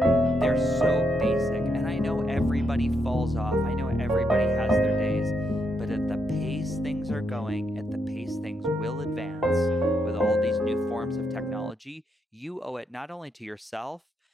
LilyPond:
<<
  \new Staff \with { instrumentName = "Grand piano" } { \time 6/8 \key aes \major \tempo 4. = 51 << { fes''8 ees''8 ees''8 des''4 r8 | r4. bes'8. des''16 ees''8 | ees''2 r4 | r2 bes'4 |
c''8 des''8 c''8 aes'4 r8 | } \\ { des''8 c''8 c''8 aes'4 r8 | r4. g'8. bes'16 c''8 | c''2 r4 | r2. |
aes'4. r4. | } >> }
  \new Staff \with { instrumentName = "Grand piano" } { \clef bass \time 6/8 \key aes \major <fes,, fes,>8 des8 fes8 aes8 des8 aes8 | <ees,, ees,>8 bes,8 ees8 g8 bes,8 g8 | <aes,, aes,>8 ees8 aes8 c'8 ees8 c'8 | aes,8 ees'8 c'8 ees'8 ees8 ees'8 |
f,8 ees'8 aes8 c'8 c8 c'8 | }
>>